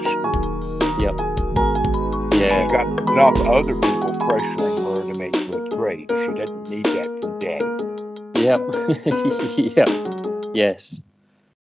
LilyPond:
<<
  \new Staff \with { instrumentName = "Synth bell" } { \time 4/4 \key ges \mixolydian \tempo 4 = 159 r8 des'''4. ees'''2 | aes''4 ces'''8 des'''4 aes''4. | r8 b''4. des'''4 b''8 bes''8 | r1 |
r1 | r1 | r1 | }
  \new Staff \with { instrumentName = "Grand piano" } { \time 4/4 \key ges \mixolydian <bes' bes''>8 <aes' aes''>4. <bes' bes''>4 <aes' aes''>4 | <bes' bes''>8 <aes' aes''>2 <ces'' ces'''>8 <bes' bes''>8 r8 | <b' b''>8 <bes' bes''>4. <gis' gis''>8 <fis' fis''>8 <gis' gis''>4 | <aes aes'>8 <ges ges'>2 <bes bes'>8 <aes aes'>8 r8 |
<bes bes'>8 <aes aes'>4. <bes bes'>4 <aes aes'>4 | <bes bes'>8 <aes aes'>2 <ces' ces''>8 <bes bes'>8 r8 | <ces' ces''>8 <bes bes'>4. <aes aes'>8 <ges ges'>8 <aes aes'>4 | }
  \new Staff \with { instrumentName = "Analog synth pad" } { \time 4/4 \key ges \mixolydian << { <ees ees' bes'>1 | <aes ees' ces''>1 | <e e' gis'>1 | r1 |
r1 | r1 | r1 | } \\ { ges'1 | ges'1~ | ges'1 | r1 |
r1 | r1 | r1 | } >> }
  \new Staff \with { instrumentName = "Tine electric piano" } { \time 4/4 \key ges \mixolydian <ees ges bes ges' bes'>1 | <ees aes ces' ges' aes'>2.~ <ees aes ces' ges' aes'>8 <ees aes ces' ges' aes'>8 | <e gis b fis' gis'>1 | r1 |
r1 | r1 | r1 | }
  \new Staff \with { instrumentName = "808-style bass" } { \clef bass \time 4/4 \key ges \mixolydian r8. ees,,4.~ ees,,16 ees,,4 ees,,8 | aes,,8. aes,,2. r16 | r8. e,,4~ e,,16 r2 | r1 |
r1 | r1 | r1 | }
  \new DrumStaff \with { instrumentName = "Drums" } \drummode { \time 4/4 hh8. bd16 hh8 hho8 <hh ss sn>8 <hh bd>8 hh8 <hh bd>8 | <hh bd>8 hh16 bd16 hh8 hh8 <hh sn>8 hh8 hh8. ss16 | hh8. <bd sn>16 hh8 hho8 \tuplet 3/2 { <hh sn>16 r16 r16 hh16 hh16 hh16 } hh16 ss16 hh8 | <cymc hh>8 hh8 hh8 hh8 <hh sn>8 hh8 hh4 |
hh4 hh8 hho8 <hh sn>8 hh8 hh8 hh8 | hh8 hh8 hh8 hh8 <hh sn>8 hh8 hh4 | hh8. sn16 hh8 hho8 \tuplet 3/2 { <hh sn>16 r16 r16 hh16 hh16 hh16 } hh8 hh8 | }
>>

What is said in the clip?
school. Yep. Yeah. She's got enough other people pressuring her to make good grades. She doesn't need that from daddy. Yep. yep. Yes.